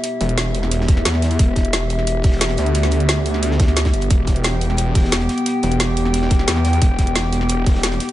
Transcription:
<<
  \new Staff \with { instrumentName = "Analog synth pad" } { \time 4/4 \key e \minor \tempo 4 = 177 << { e''1~ | e''1~ | e''1 | g''1~ |
g''1~ | g''1 | } \\ { <b g'>1~ | <b g'>1~ | <b g'>1~ | <b g'>1~ |
<b g'>1~ | <b g'>1 | } >> }
  \new Staff \with { instrumentName = "Detuned saw bass" } { \clef bass \time 4/4 \key e \minor r8 e,,2~ e,,8 e,4 | e,,2~ e,,8 e,,4 d,8~ | d,2.~ d,8 g,,8 | e,,2~ e,,8 e,,4 r8 |
r8 e,,2~ e,,8 e,4 | e,,2~ e,,8 e,,4 r8 | }
  \new DrumStaff \with { instrumentName = "Drums" } \drummode { \time 4/4 hh8 hh16 hh16 <hh sn>8 hh16 sn16 hh16 sn16 <hh bd sn>16 sn16 <hh sn>16 sn16 <hh sn>16 hh16 | <hh bd>8 <hh bd sn>16 hh16 <hh sn>8 hh16 sn16 hh8 <hh hho bd sn>16 sn16 <hh sn>16 <hh sn>16 <hh sn>16 hh16 | hh16 sn16 hh16 hh16 <hh sn>8 hh16 sn16 hh16 sn16 <hh bd sn>16 <hh sn>16 <hh sn>16 <hh bd sn>16 hh16 hh16 | <hh bd>8 <hh bd sn>16 hh16 <hh sn>8 hh16 sn16 hh8 <hh hho bd sn>16 sn16 <hh sn>16 <hh sn>16 <hh sn>16 hh16 |
hh8 hh16 hh16 <hh sn>8 hh16 sn16 hh16 sn16 <hh bd sn>16 sn16 <hh sn>16 sn16 <hh sn>16 hh16 | <hh bd>8 <hh bd sn>16 hh16 <hh sn>8 hh16 sn16 hh8 <hh hho bd sn>16 sn16 <hh sn>16 <hh sn>16 <hh sn>16 hh16 | }
>>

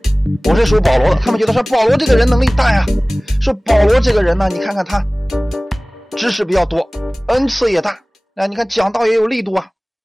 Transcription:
<<
  \new Staff \with { instrumentName = "Reed electric piano" } { \time 4/4 \key g \minor \tempo 4 = 74 r1 | r8 <d' g' bes' d''>16 r8. <d' g' bes' d''>16 r8. <d' g' bes' d''>16 <d' g' bes' d''>16 r8 <d' g' bes' d''>16 r16 | r8 <d' g' bes' d''>16 r8. <d' g' bes' d''>16 r8. <d' g' bes' d''>16 <d' g' bes' d''>16 r16 <bes' d''>16 <d' g' bes' d''>16 r16 | }
  \new Staff \with { instrumentName = "Tonewheel organ" } { \clef bass \time 4/4 \key g \minor << { r8 <g bes d'>8 r8 <g bes d'>8 r8 <g bes d'>8 r8 <g bes d'>8 | r1 | r1 | } \\ { r16 <g, d>16 r16 <g, d>16 r16 <g, d>16 r16 <g, d>16 r16 <g, d>16 r16 <g, d>16 r16 <g, d>16 r16 <g, d>16 | r1 | r1 | } >> }
  \new Staff \with { instrumentName = "Sub bass" } { \clef bass \time 4/4 \key g \minor g,,16 r16 g,,16 f,,16 g,,8 r4 bes,,8 bes,,8 f,,16 r16 | g,,16 r16 c,16 bes,,16 a,,8 r8 g,,8 a,,16 r4 r16 | g,,16 r16 g,,16 f,,16 g,,8 r4 bes,,8 bes,,8 f,,16 r16 | }
  \new DrumStaff \with { instrumentName = "Drums" } \drummode { \time 4/4 hh8 hh16 hh16 <hh bd ss>8 hh16 hh16 hh8 hh16 hh16 <hh bd ss>8 hh16 hh16 | hh8 hh16 hh16 <hh bd ss>8 hh16 hh16 hh8 hh16 hh16 <hh bd ss>8 hh16 hh16 | hh8 hh16 hh16 <hh bd ss>8 hh16 hh16 hh8 hh16 hh16 <hh bd ss>8 hh16 hh16 | }
>>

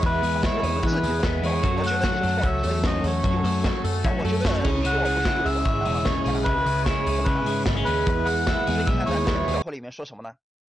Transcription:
<<
  \new Staff \with { instrumentName = "Melodica" } { \time 4/4 \key e \major \tempo 4 = 149 b'4 cis''4 b'4 r8 cis''8~ | cis''8 fis''4. e''4 dis''8 cis''8~ | cis''4. r2 r8 | fis''4. e''4. cis''8 cis''8 |
b'4 cis''4 b'4 r8 b'8~ | b'8 fis''4. e''8 cis''4. | }
  \new Staff \with { instrumentName = "Reed electric piano" } { \time 4/4 \key e \major <b e' gis' b'>1 | <cis' fis' a' cis''>1~ | <cis' fis' a' cis''>2~ <cis' fis' a' cis''>8 <cis' fis' a' cis''>4 <cis' e' gis' cis''>8~ | <cis' e' gis' cis''>1~ |
<cis' e' gis' cis''>2.~ <cis' e' gis' cis''>8 r8 | <b e' gis' b'>1 | }
  \new Staff \with { instrumentName = "Twelve-string acoustic guitar" } { \time 4/4 \key e \major <e gis b e' gis'>8 <e' gis'>8 <e gis b e' gis'>8 <b e' gis'>8 <gis b e' gis'>8 <b e' gis'>8 <e gis b e' gis'>4 | <fis cis' fis' a'>8 <cis' fis' a'>8 <fis cis' fis' a'>8 <cis' fis' a'>8 <fis cis' fis' a'>8 <cis' fis' a'>8 <fis cis' fis' a'>4 | <fis cis' fis' a'>8 <cis' fis' a'>8 <fis cis' fis' a'>8 <cis' fis' a'>8 <fis cis' fis' a'>8 <cis' fis' a'>8 <fis cis' fis' a'>8 <cis gis cis' e' gis'>8~ | <cis gis cis' e' gis'>8 <cis' e' gis'>8 <cis gis cis' e' gis'>8 <cis' e' gis'>8 <gis cis' e' gis'>8 <cis' e' gis'>8 <cis gis cis' e' gis'>4 |
<cis gis cis' e' gis'>8 <cis' e' gis'>8 <cis gis cis' e' gis'>8 <cis' e' gis'>8 <gis cis' e' gis'>8 <cis' e' gis'>8 <cis gis cis' e' gis'>4 | <e gis b e' gis'>8 <b e' gis'>8 <e gis b e' gis'>8 <b e' gis'>8 <gis b e' gis'>8 <b e' gis'>8 <e gis b e' gis'>4 | }
  \new Staff \with { instrumentName = "Clean electric guitar" } { \time 4/4 \key e \major <e gis b e'>8 gis8 e'8 gis8 b8 gis8 b8 gis8 | fis8 a8 fis'8 a8 cis'8 a8 cis'8 a8 | fis8 a8 fis'8 a8 cis'8 a8 cis'8 cis8 | cis8 gis8 e'8 gis8 cis'8 gis8 cis'8 gis8 |
cis8 gis8 e'8 gis8 cis'8 gis8 b16 cis'16 gis8 | r8 gis8 e'8 gis8 b8 gis8 b8 gis8 | }
  \new Staff \with { instrumentName = "Picked electric bass" } { \clef bass \time 4/4 \key e \major e,8 e,8. r16 e,8 e8 e,8 e,8 e,8 | fis,4~ fis,16 r16 fis,8 cis,8 e,4 e,8 | fis,8 fis,8. r16 fis,8 fis8 fis,8 fis,8 cis,8~ | cis,4~ cis,16 r16 cis,8 gis,,8 e,,4 b,,8 |
cis,8 cis,8. r16 cis,8 cis8 gis,8 gis,,8 dis,8 | e,4~ e,16 r16 e,8 b,,8 dis,4 dis,8 | }
  \new DrumStaff \with { instrumentName = "Drums" } \drummode { \time 4/4 <hh bd>8 hho8 <hh bd sn>8 hho8 <hh bd>8 hho8 <hh bd sn>8 hho8 | <hh bd>8 hho8 <hh bd sn>8 hho8 <hh bd>8 hho8 <hh bd sn>8 hho8 | <hh bd>8 hho8 <hh bd sn>8 hho8 <hh bd>8 hho8 <hh bd sn>8 <cymc bd>8 | hh8 hho8 <hh bd sn>8 hho8 <hh bd>8 hho8 <hh bd sn>8 hho8 |
<hh bd>8 hho8 <hh bd sn>8 hho8 <hh bd>8 hho8 <bd sn>8 hho8 | <hh bd>8 hho8 <hh bd sn>8 hho8 <hh bd>8 hho8 <hh bd sn>8 hho8 | }
>>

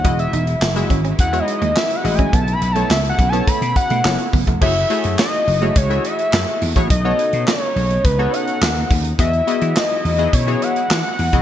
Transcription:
<<
  \new Staff \with { instrumentName = "Analog synth lead" } { \time 4/4 \key fis \dorian \tempo 4 = 105 fis''16 e''4 r8. \tuplet 3/2 { fis''8 dis''8 dis''8 e''8 fis''8 gis''8 } | \tuplet 3/2 { a''8 b''8 a''8 e''8 fis''8 a''8 } b''8 fis''4 r8 | e''4 dis''4 cis''8 e''4 r8 | dis''4 cis''4 b'8 fis''4 r8 |
e''4 dis''4 cis''8 fis''4. | }
  \new Staff \with { instrumentName = "Analog polysynth" } { \time 4/4 \key fis \dorian <gis e' fis' dis''>8 r8. <gis e' fis' e''>8 r8 <gis e' fis' cis''>8 r8. <gis e' fis' dis''>8 | r8. <b e' a' cis''>8 r8 <b e' a' cis''>8 r8. <b e' a' cis''>8 r8 | <a e' fis' gis' cis''>16 r16 <a e' fis' gis' cis''>8 r8. <a e' fis' gis' cis''>16 r16 <a e' fis' gis' e''>8 r4 <a e' fis' gis' cis''>16 | r16 <b dis' fis' a' cis''>8. r4 r16 <b dis' fis' a' cis''>8. r4 |
<b e' fis' gis' dis''>16 r16 <b e' fis' gis' dis''>8 r8. <b e' fis' gis' dis''>16 r16 <b e' fis' gis' cis''>8 r4 <b e' fis' gis' dis''>16 | }
  \new Staff \with { instrumentName = "Clean electric guitar" } { \time 4/4 \key fis \dorian e'16 r16 dis'16 r8. cis'16 cis'16 r16 b16 r16 gis16 cis'16 r8 cis'16 | b16 r8 a16 cis'16 r8 b16 a16 r8 a16 r8 b16 a16 | r1 | r1 |
r1 | }
  \new Staff \with { instrumentName = "String section" } { \clef bass \time 4/4 \key fis \dorian << { e'1~ | e'1 | fis'1 | dis'1 |
e'1 | } \\ { <e fis gis>1 | <cis a b>1 | <e a gis'>1 | <cis b>1 |
<e fis gis>1 | } >> }
  \new Staff \with { instrumentName = "Slap bass" } { \clef bass \time 4/4 \key fis \dorian e,,8 e,,8 fis,,8 gis,,8 e,8 r16 dis,16 r8 a,,8 | b,,8 b,,8 cis,8 b,,8 r16 b,16 r16 b,16 fis,,16 r16 fis,,16 e,,16 | fis,,8 r16 fis,16 r8 fis,,8 cis,8 r8 fis,16 r16 e,16 a,,16 | b,,8 r16 b,16 r8 b,,8 cis,8 r8 dis,8 dis,8 |
e,8 r16 e16 r8 e,8 b,8 r8 e16 r16 e,16 e,,16 | }
  \new DrumStaff \with { instrumentName = "Drums" } \drummode { \time 4/4 <hh bd>16 hh16 hh16 hh16 <hc sn>16 hh16 <hh bd>16 hh16 <hh bd>16 hh16 hh16 hh16 <hc sn>16 hh16 hho16 <hh bd>16 | <hh bd>16 hh16 hh16 hh16 <hc sn>16 hh16 <hh bd>16 hh16 <hh bd>16 hh16 <hh bd>16 hh16 <hc sn>16 hh16 <hho bd>16 <hh bd>16 | <cymc bd>8 hh16 hh16 <hc sn>16 hh16 hho16 hh16 <hh bd>16 hh16 hh16 hh16 <hc sn>16 hh16 hho16 <hh bd>16 | <hh bd>8 hh16 hh16 <hc sn>8 hho16 hh16 <hh bd>8 hh16 hh16 <hc sn>16 hh16 <hho bd>16 hh16 |
<hh bd>16 hh16 hh16 hh16 <hc sn>8 hho16 hh16 <hh bd>16 hh16 hh16 hh16 <hc sn>8 hho16 <hh bd>16 | }
>>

